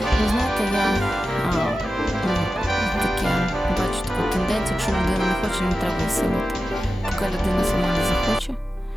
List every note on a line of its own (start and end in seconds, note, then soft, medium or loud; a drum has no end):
0.00 0.11 A1 medium
0.00 0.08 F3 loud
0.00 0.27 F3 loud
0.00 0.08 B3 medium
0.00 0.27 B3 medium
0.00 0.28 B3 medium
0.00 0.08 D4 medium
0.00 0.27 D4 loud
0.00 0.28 F4 medium
0.00 0.08 G4 loud
0.00 0.28 G4 loud
0.00 0.27 D5 loud
0.00 snare medium
0.12 0.39 D2 medium
0.12 0.30 G2 medium
0.12 0.30 F3 medium
0.12 0.30 B3 medium
0.12 0.31 D4 medium
0.12 kick loud
0.12 snare medium
0.12 crash loud
0.29 0.40 A3 medium
0.29 0.41 F4 medium
0.29 0.41 B4 medium
0.29 0.41 D5 medium
0.29 0.41 A5 loud
0.29 kick medium
0.39 0.55 E2 loud
0.39 0.58 G2 medium
0.39 0.58 F3 medium
0.39 0.68 B3 medium
0.39 0.58 B3 medium
0.39 0.68 D4 loud
0.39 0.58 D4 medium
0.39 0.68 G4 loud
0.39 kick soft
0.39 hi-hat pedal medium
0.39 ride medium
0.43 0.69 F4 medium
0.43 0.69 B4 medium
0.43 0.70 D5 medium
0.43 0.70 G5 loud
0.56 muted upright bass stroke soft
0.56 snare soft
0.56 ride medium
0.67 0.95 F2 medium
0.67 0.86 G2 medium
0.67 0.86 F3 medium
0.67 0.95 B3 loud
0.67 0.86 B3 medium
0.67 0.95 D4 loud
0.67 0.87 D4 medium
0.67 0.95 F4 medium
0.67 0.95 G4 loud
0.67 0.95 D5 loud
0.67 0.95 G5 loud
0.67 kick soft
0.67 ride medium
0.71 0.95 B4 loud
0.84 0.94 A3 medium
0.84 0.95 B3 medium
0.84 0.95 D4 medium
0.84 0.95 F4 medium
0.84 0.95 G4 medium
0.84 snare medium
0.95 1.11 G2 loud
0.95 1.14 G2 medium
0.95 1.14 F3 medium
0.95 1.24 B3 medium
0.95 1.14 B3 medium
0.95 1.24 D4 medium
0.95 1.15 D4 medium
0.95 1.24 F4 medium
0.95 1.25 G4 medium
0.95 1.25 B4 medium
0.95 kick soft
0.95 hi-hat pedal medium
0.95 ride medium
0.99 1.26 D4 medium
0.99 1.25 F5 loud
1.11 1.19 E3 medium
1.11 1.19 A#3 medium
1.11 1.19 C4 medium
1.11 1.19 G4 loud
1.11 muted upright bass stroke soft
1.11 ride medium
1.24 1.51 C3 medium
1.24 1.42 C3 soft
1.24 1.42 G3 medium
1.24 1.44 G3 loud
1.24 1.44 A#3 loud
1.24 1.42 A#3 medium
1.24 1.45 C4 medium
1.24 1.45 E4 loud
1.24 1.43 E4 medium
1.24 1.45 A#4 loud
1.24 1.45 E5 medium
1.24 kick soft
1.24 ride medium
1.28 1.45 G4 medium
1.48 1.78 A#2 loud
1.48 1.54 F5 medium
1.48 hi-hat pedal medium
1.48 ride medium
1.52 1.70 C3 medium
1.52 1.70 G3 medium
1.52 1.66 A#3 medium
1.52 1.70 A#3 medium
1.52 1.66 C4 soft
1.52 1.67 D4 medium
1.52 1.67 E4 medium
1.52 1.71 E4 medium
1.52 1.67 G4 medium
1.52 kick soft
1.56 1.65 E5 loud
1.66 1.73 D5 medium
1.73 1.80 E5 medium
1.79 2.07 A2 medium
1.79 1.98 C3 soft
1.79 2.09 E3 medium
1.79 1.98 G3 medium
1.79 2.09 G3 medium
1.79 1.98 A#3 medium
1.79 2.09 C4 medium
1.79 1.99 E4 soft
1.79 2.09 E4 medium
1.79 kick soft
1.79 ride medium
1.83 2.09 A#3 medium
1.83 2.10 G4 loud
1.83 2.10 C5 loud
1.97 2.07 A#3 medium
1.97 2.07 C4 medium
1.97 2.07 D4 medium
1.97 2.07 E4 medium
1.97 2.08 A4 medium
2.07 2.35 G#2 medium
2.07 2.26 C3 medium
2.07 2.25 E3 medium
2.07 2.26 G3 medium
2.07 2.26 A#3 medium
2.07 2.25 A#3 medium
2.07 2.25 C4 medium
2.07 2.26 E4 medium
2.07 2.25 E4 medium
2.07 2.25 G4 medium
2.07 kick soft
2.07 hi-hat pedal medium
2.07 ride medium
2.11 2.25 G3 medium
2.11 2.25 C5 loud
2.17 snare soft
2.23 2.32 F3 loud
2.23 2.51 F3 medium
2.23 2.31 B3 medium
2.23 2.51 B3 medium
2.23 2.52 B3 medium
2.23 2.32 D4 medium
2.23 2.52 D4 medium
2.23 2.51 F4 medium
2.23 2.32 G4 loud
2.23 2.52 G4 medium
2.23 2.51 D5 loud
2.23 snare medium
2.23 ride medium
2.35 2.53 G2 medium
2.35 2.51 G2 medium
2.35 2.53 F3 soft
2.35 2.54 B3 medium
2.35 2.54 D4 medium
2.35 kick soft
2.35 ride medium
2.52 2.65 A3 medium
2.52 2.65 F4 medium
2.52 2.65 B4 loud
2.52 2.65 D5 medium
2.52 2.65 A5 loud
2.52 muted upright bass stroke soft
2.52 ride medium
2.63 2.91 F2 loud
2.63 2.81 G2 medium
2.63 2.82 F3 medium
2.63 2.91 B3 loud
2.63 2.82 B3 medium
2.63 2.90 D4 medium
2.63 2.82 D4 medium
2.63 2.91 F4 medium
2.63 2.91 G4 loud
2.63 kick soft
2.63 hi-hat pedal medium
2.63 ride medium
2.67 2.91 B4 loud
2.67 2.91 D5 medium
2.67 2.91 G5 loud
2.80 snare soft
2.80 ride medium
2.92 3.03 D2 medium
2.92 3.09 G2 soft
2.92 3.10 F3 soft
2.92 3.19 B3 loud
2.92 3.10 B3 medium
2.92 3.19 D4 loud
2.92 3.11 D4 medium
2.92 3.19 F4 medium
2.92 3.19 G4 medium
2.92 3.19 B4 medium
2.92 3.19 D5 loud
2.92 3.19 G5 loud
2.92 kick soft
2.92 ride medium
3.02 3.10 B1 medium
3.10 3.19 G1 medium
3.19 3.47 C2 medium
3.19 3.38 G2 medium
3.19 3.38 F3 medium
3.19 3.38 B3 medium
3.19 3.47 B3 medium
3.19 3.47 D4 medium
3.19 3.38 D4 medium
3.19 3.47 F4 medium
3.19 3.47 G4 medium
3.19 3.47 B4 medium
3.19 3.47 F5 loud
3.19 kick soft
3.19 hi-hat pedal medium
3.19 ride medium
3.37 3.44 F3 loud
3.37 3.44 B3 medium
3.37 3.44 D4 medium
3.37 3.45 G4 loud
3.37 ride medium
3.48 3.75 B1 medium
3.48 3.65 G2 medium
3.48 3.66 F3 medium
3.48 4.01 F3 medium
3.48 3.66 B3 medium
3.48 4.01 B3 medium
3.48 4.01 D4 loud
3.48 3.67 D4 medium
3.48 4.02 F4 medium
3.48 4.01 G4 medium
3.48 4.01 D5 loud
3.48 kick soft
3.48 ride medium
3.65 kick medium
3.76 3.91 A1 loud
3.76 3.94 G2 medium
3.76 3.94 F3 medium
3.76 3.91 A3 medium
3.76 3.91 B3 medium
3.76 3.94 B3 medium
3.76 3.91 D4 medium
3.76 3.95 D4 medium
3.76 3.91 F4 medium
3.76 3.92 G4 medium
3.76 kick soft
3.76 hi-hat pedal medium
3.76 ride loud
3.92 muted upright bass stroke soft
3.92 ride soft
4.04 4.31 G1 medium
4.04 4.22 G2 soft
4.04 4.33 D3 medium
4.04 4.22 F3 medium
4.04 4.33 F3 medium
4.04 4.33 G3 medium
4.04 4.22 B3 medium
4.04 4.33 B3 medium
4.04 4.23 D4 medium
4.04 4.34 D4 medium
4.04 4.33 F4 medium
4.04 4.33 B4 loud
4.04 kick soft
4.04 ride medium
4.18 4.27 F3 loud
4.18 4.31 A3 medium
4.18 4.27 B3 medium
4.18 4.31 B3 medium
4.18 4.27 D4 medium
4.18 4.26 G4 medium
4.22 4.31 D4 medium
4.22 4.32 F4 medium
4.22 4.32 A4 medium
4.32 4.58 B1 medium
4.32 4.50 G2 medium
4.32 4.50 F3 medium
4.32 4.49 F3 medium
4.32 4.50 B3 medium
4.32 4.50 D4 medium
4.32 4.51 D4 medium
4.32 4.50 F4 medium
4.32 4.50 G4 medium
4.32 4.50 D5 loud
4.32 kick soft
4.32 hi-hat pedal medium
4.32 ride medium
4.48 4.78 G3 medium
4.48 4.78 A#3 medium
4.48 4.78 C4 medium
4.48 4.78 E4 medium
4.48 4.78 G4 medium
4.48 4.78 A#4 medium
4.48 4.78 E5 loud
4.48 snare loud
4.48 ride medium
4.59 4.86 C2 medium
4.59 4.78 C3 medium
4.59 4.78 G3 medium
4.59 4.78 A#3 medium
4.63 4.79 E4 medium
4.78 4.89 A3 medium
4.78 4.89 F4 medium
4.78 4.89 A#4 medium
4.78 4.89 D5 medium
4.78 4.89 A5 medium
4.87 5.15 D2 loud
4.87 5.06 C3 medium
4.87 4.99 E3 medium
4.87 5.06 G3 medium
4.87 4.99 A#3 medium
4.87 5.06 A#3 medium
4.87 5.15 A#3 medium
4.87 4.98 C4 medium
4.87 5.15 E4 medium
4.87 5.06 E4 medium
4.87 5.15 E4 medium
4.87 4.99 G4 medium
4.87 5.15 G4 medium
4.87 5.15 A#4 medium
4.87 5.15 C5 medium
4.87 5.15 G5 loud
4.87 kick soft
4.87 hi-hat pedal medium
4.87 ride medium
5.04 5.41 A#3 medium
5.04 5.42 C4 medium
5.04 5.42 D4 medium
5.04 5.42 E4 medium
5.04 5.42 G4 medium
5.04 kick medium
5.04 ride medium
5.15 5.43 E2 medium
5.15 5.33 C3 soft
5.15 5.34 G3 medium
5.15 5.42 A#3 medium
5.15 5.35 A#3 medium
5.15 5.43 E4 medium
5.15 5.43 E4 loud
5.15 5.35 E4 medium
5.15 5.42 G4 medium
5.15 5.43 A#4 medium
5.15 5.43 C5 medium
5.15 5.43 G5 loud
5.15 kick soft
5.15 ride medium
5.43 5.71 F2 medium
5.43 5.61 C3 medium
5.43 5.62 G3 medium
5.43 5.72 G3 medium
5.43 5.62 A#3 medium
5.43 5.72 A#3 medium
5.43 5.72 C4 medium
5.43 5.62 E4 medium
5.43 5.73 F4 medium
5.43 5.72 G4 medium
5.43 5.72 A#4 medium
5.43 5.72 F5 loud
5.43 kick soft
5.43 hi-hat pedal medium
5.43 ride medium
5.59 5.67 E3 loud
5.59 5.67 A#3 loud
5.59 5.67 C4 medium
5.59 5.68 G4 loud
5.71 5.99 G2 medium
5.71 5.89 C3 soft
5.71 5.90 G3 medium
5.71 6.28 G3 loud
5.71 5.90 A#3 medium
5.71 6.29 A#3 medium
5.71 6.29 C4 medium
5.71 6.29 E4 medium
5.71 5.90 E4 medium
5.71 6.28 G4 medium
5.71 6.28 A#4 medium
5.71 6.29 E5 loud
5.71 kick soft
5.71 ride medium
5.88 snare medium
5.99 6.27 A2 loud
5.99 6.17 C3 medium
5.99 6.18 G3 medium
5.99 6.18 A#3 medium
5.99 6.18 E4 medium
5.99 kick soft
5.99 hi-hat pedal medium
5.99 ride medium
6.16 6.53 A#3 medium
6.16 6.53 C4 medium
6.16 6.54 D4 medium
6.16 6.54 E4 medium
6.16 6.54 G4 medium
6.16 ride medium
6.27 6.43 A#2 medium
6.27 6.45 C3 medium
6.27 6.55 E3 medium
6.27 6.46 G3 medium
6.27 6.55 G3 medium
6.27 6.46 A#3 soft
6.27 6.55 A#3 medium
6.27 6.55 C4 medium
6.27 6.46 E4 medium
6.27 6.55 E4 medium
6.27 6.55 G4 medium
6.27 6.55 C5 medium
6.27 kick soft
6.43 muted upright bass stroke soft
6.55 6.83 A2 medium
6.55 6.74 C3 medium
6.55 6.72 E3 medium
6.55 6.74 G3 medium
6.55 6.72 G3 medium
6.55 6.74 A#3 medium
6.55 6.72 A#3 medium
6.55 6.72 C4 medium
6.55 6.75 E4 medium
6.55 6.73 E4 medium
6.55 6.73 G4 medium
6.55 6.72 C5 medium
6.55 kick soft
6.55 hi-hat pedal medium
6.55 ride medium
6.65 snare soft
6.71 6.79 F3 loud
6.71 6.79 B3 medium
6.71 6.79 D4 loud
6.71 6.79 G4 loud
6.71 snare medium
6.83 7.11 G2 medium
6.83 7.01 G2 medium
6.83 7.02 F3 medium
6.83 7.02 B3 medium
6.83 7.03 D4 medium
6.83 kick soft
6.83 ride medium
7.03 7.06 A3 medium
7.03 7.07 F4 medium
7.03 7.07 B4 medium
7.03 7.07 D5 medium
7.03 7.07 A5 loud
7.10 7.39 E2 loud
7.10 7.29 G2 medium
7.10 7.30 F3 medium
7.10 7.30 B3 medium
7.10 7.12 F#5 medium
7.10 kick soft
7.10 hi-hat pedal medium
7.10 ride loud
7.14 7.29 B3 medium
7.14 7.30 D4 medium
7.14 7.29 F4 medium
7.14 7.30 G4 medium
7.14 7.30 B4 medium
7.14 7.29 D5 medium
7.14 7.30 G5 loud
7.21 snare soft
7.28 8.39 F3 medium
7.28 8.39 B3 loud
7.28 8.39 B3 medium
7.28 8.39 D4 medium
7.28 8.39 F4 loud
7.28 8.39 G4 medium
7.28 8.39 D5 loud
7.28 snare medium
7.28 ride soft
7.39 7.66 D2 medium
7.39 7.57 G2 medium
7.39 7.58 F3 soft
7.39 7.58 B3 soft
7.39 7.59 D4 soft
7.39 kick soft
7.39 ride medium
7.49 snare soft
7.57 7.67 A3 medium
7.57 7.67 B3 medium
7.57 7.67 D4 medium
7.57 7.67 F4 medium
7.57 7.67 G4 medium
7.57 snare medium
7.67 7.83 B1 medium
7.67 7.85 G2 medium
7.67 7.86 F3 medium
7.67 7.86 B3 medium
7.67 7.86 D4 medium
7.67 kick soft
7.67 hi-hat pedal medium
7.67 ride medium
7.83 7.91 F3 loud
7.83 7.91 B3 medium
7.83 7.91 D4 medium
7.83 7.91 G4 loud
7.83 muted upright bass stroke soft
7.83 ride medium
7.95 8.22 G1 medium
7.95 8.13 G2 medium
7.95 8.14 F3 medium
7.95 8.11 A3 medium
7.95 8.11 B3 medium
7.95 8.14 B3 medium
7.95 8.11 D4 medium
7.95 8.14 D4 medium
7.95 8.11 F4 medium
7.95 8.11 G4 medium
7.95 kick soft
7.95 ride medium
8.12 kick medium
8.23 8.39 A1 medium
8.23 8.39 G2 medium
8.23 8.39 F3 medium
8.23 8.39 B3 medium
8.23 8.39 D4 medium
8.23 kick soft
8.23 snare soft
8.23 hi-hat pedal medium
8.23 ride medium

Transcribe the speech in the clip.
і знаєте, я таке бачу таку тенденцію, якщо людина не хоче, не треба її силити. Поки людина сама не захоче,